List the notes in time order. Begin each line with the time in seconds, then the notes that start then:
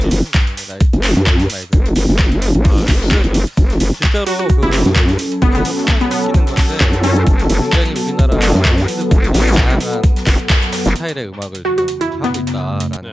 0.00 snare, closed hi-hat
0.11 F#1, open hi-hat, shaker
0.24 snare
0.34 kick, snare, clap, closed hi-hat, shaker
0.47 closed hi-hat
0.57 snare, open hi-hat, shaker
0.70 closed hi-hat
0.80 kick, closed hi-hat, shaker
0.93 F#1, closed hi-hat
1.03 clap, open hi-hat, shaker
1.16 F#2, snare, closed hi-hat
1.26 kick, snare, clap, closed hi-hat, shaker
1.39 snare, closed hi-hat
1.50 open hi-hat, shaker
1.63 closed hi-hat
1.73 F#1, kick, closed hi-hat, shaker
1.85 closed hi-hat
1.96 F#1, open hi-hat, shaker
2.08 F#1, snare
2.19 kick, snare, clap, closed hi-hat, shaker
2.32 closed hi-hat
2.42 open hi-hat, shaker
2.55 A1, closed hi-hat
2.65 kick, closed hi-hat, shaker
2.78 snare, closed hi-hat
2.88 F#1, kick, clap, open hi-hat
3.01 snare, closed hi-hat
3.11 kick, snare, clap, closed hi-hat, shaker
3.24 F#1, closed hi-hat
3.34 snare, open hi-hat, shaker
3.47 closed hi-hat
3.57 F#1 F#3 C#4 A4, kick, closed hi-hat, shaker
3.70 snare, closed hi-hat
3.80 F#1, open hi-hat, shaker
3.93 snare
4.03 kick, snare, clap, closed hi-hat, shaker
4.16 closed hi-hat
4.26 F#4, snare, open hi-hat, shaker
4.39 F#4, closed hi-hat
4.49 kick, closed hi-hat, shaker
4.62 F#1 E4, closed hi-hat
4.73 clap, open hi-hat, shaker
4.86 F#2, snare, closed hi-hat
4.96 kick, snare, clap, closed hi-hat, shaker
5.08 snare, closed hi-hat
5.19 open hi-hat, shaker
5.32 closed hi-hat
5.42 F#1 B3, kick, closed hi-hat, shaker
5.55 B3, closed hi-hat
5.65 open hi-hat, shaker
5.78 snare
5.88 kick, snare, clap, closed hi-hat, shaker
6.01 B3, closed hi-hat
6.11 B3, open hi-hat, shaker
6.24 closed hi-hat
6.34 kick, closed hi-hat, shaker
6.47 snare, closed hi-hat
6.57 kick, clap, open hi-hat
6.70 snare, closed hi-hat
6.80 F#2, kick, snare, clap, closed hi-hat, shaker
6.93 closed hi-hat
7.03 C#4, snare, open hi-hat, shaker
7.16 closed hi-hat
7.27 F#1 B3, kick, closed hi-hat, shaker
7.39 snare, closed hi-hat
7.50 F#1, open hi-hat, shaker
7.62 snare
7.73 kick, snare, clap, closed hi-hat, shaker
7.85 closed hi-hat
7.95 snare, open hi-hat, shaker
8.09 closed hi-hat
8.19 kick, closed hi-hat, shaker
8.32 F#1, closed hi-hat
8.42 clap, open hi-hat, shaker
8.55 F#2, snare, closed hi-hat
8.65 kick, snare, clap, closed hi-hat, shaker
8.78 snare, closed hi-hat
8.88 open hi-hat, shaker
9.01 closed hi-hat
9.11 F#1, kick, closed hi-hat, shaker
9.24 closed hi-hat
9.34 A1, snare, open hi-hat, shaker
9.40 snare, shaker
9.47 snare, closed hi-hat, shaker
9.52 snare, shaker
9.57 kick, snare, clap, closed hi-hat
9.70 closed hi-hat
9.80 open hi-hat, shaker
9.93 closed hi-hat
10.04 kick, closed hi-hat, shaker
10.16 snare, closed hi-hat
10.26 F#1, kick, snare, clap, open hi-hat, shaker
10.39 closed hi-hat
10.49 kick, snare, clap, closed hi-hat, shaker
10.62 snare, closed hi-hat
10.73 snare, open hi-hat, shaker
10.85 F#1, snare, closed hi-hat, shaker
10.96 F#2 C#3 A3, closed hi-hat, shaker
11.08 snare, closed hi-hat
11.20 shaker
11.32 snare
11.41 closed hi-hat, shaker
11.55 closed hi-hat
11.65 F#4, snare, shaker
11.78 F#4, closed hi-hat
11.88 closed hi-hat, shaker
12.01 E4, closed hi-hat
12.11 shaker
12.24 B3, snare, closed hi-hat
12.34 closed hi-hat, shaker
12.47 snare, closed hi-hat
12.57 shaker
12.80 closed hi-hat, shaker
12.93 closed hi-hat